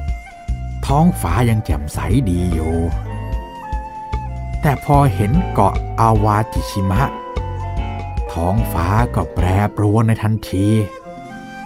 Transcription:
0.08 kick, closed hi-hat
0.31 closed hi-hat
0.48 B1, kick, closed hi-hat
0.71 closed hi-hat
0.89 A1, kick, cross-stick, closed hi-hat
1.12 closed hi-hat
1.29 F#1, kick, closed hi-hat
1.70 kick, closed hi-hat
1.92 G#1, closed hi-hat
2.11 B1, kick, closed hi-hat
2.51 G#1, kick, cross-stick, closed hi-hat
2.74 closed hi-hat
2.92 G#1, kick, closed hi-hat
3.32 kick, closed hi-hat
3.55 closed hi-hat
3.72 kick, closed hi-hat
3.95 closed hi-hat
4.13 B1, kick, cross-stick, closed hi-hat
4.36 closed hi-hat
4.53 kick, closed hi-hat
4.77 cross-stick
4.94 F#1, kick, closed hi-hat
5.16 closed hi-hat
5.34 A1 A3 C#4 F#4 A4 F#5, kick, closed hi-hat
5.57 closed hi-hat
5.75 G#1, kick, cross-stick, closed hi-hat
5.98 closed hi-hat
6.15 A3 C#4 F#4 A4 A5, kick, closed hi-hat
6.39 closed hi-hat
6.56 B5, kick, closed hi-hat
6.79 closed hi-hat
6.96 A3 C#4 F#4 A4, kick, closed hi-hat
7.36 F#1 A5, kick, cross-stick, closed hi-hat
7.60 closed hi-hat
7.77 A3 C#4 F#4 A4 G#5, kick, closed hi-hat
7.99 cross-stick, closed hi-hat
8.17 kick, closed hi-hat
8.40 closed hi-hat
8.58 G#1 G#3 B3 D4 G#4 E5, kick, closed hi-hat
8.98 B1 D5, kick, cross-stick, closed hi-hat
9.21 closed hi-hat
9.39 F#1 G#3 B3 D4 G#4, kick, closed hi-hat

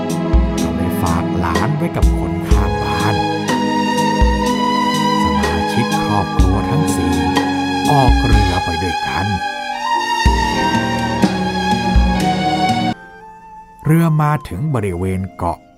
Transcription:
Already playing: G#2 E3 F#3 B3 E4 G#4 E5
0.10 E3, closed hi-hat
0.33 kick
0.58 B3, closed hi-hat
1.06 E3, closed hi-hat
1.55 G#3, cross-stick, closed hi-hat
2.02 E3, kick, closed hi-hat
2.51 G#2 G#3 D#4 B4 G#5, kick, closed hi-hat
3.00 D#3, closed hi-hat
3.48 B3 A#5, cross-stick, closed hi-hat
3.97 D#3, closed hi-hat
4.21 kick
4.46 B3 B5, closed hi-hat
4.93 D#3, closed hi-hat
5.42 G#3 G#5, cross-stick, closed hi-hat
5.91 D#3, closed hi-hat
6.39 F#2 F#4 A#4 G#5, kick, closed hi-hat
6.88 C#3, closed hi-hat
7.12 closed hi-hat
7.36 C#4, cross-stick, closed hi-hat
7.84 C#3, closed hi-hat
8.08 kick
8.32 kick, crash
9.77 A#5
10.25 D#1 D#2 F#3 D#4 C#5, kick, crash
10.74 A#2, ride
10.98 ride
11.22 F#3 G#5, snare, ride
11.71 A#2, ride
11.95 kick
12.19 D#3 F#5, ride
12.68 A#2, ride

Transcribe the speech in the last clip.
ก็เลยฝากหลานไว้กับคนข้างบ้านสมาชิกครอบครัวทั้งสี่ออกเรือไปด้วยกันเรือมาถึงบริเวณเกาะ